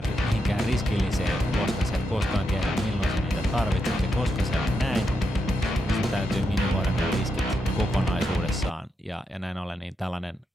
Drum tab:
CC |x-x-x-x-x-x-x-x-|x-x-x-x-x-x-x-x-|x-x-x-x-x-x-x---|x-x-x-x-x-x-x-x-|
SD |----o----o--o---|----o----o--o--o|----o----o--o-o-|----o-------o--o|
FT |----------------|----------------|---------------o|----------------|
BD |oooo-ooooooo-oo-|oooo--oooooo-ooo|oooo-ooooooo----|oooo--oooooo-ooo|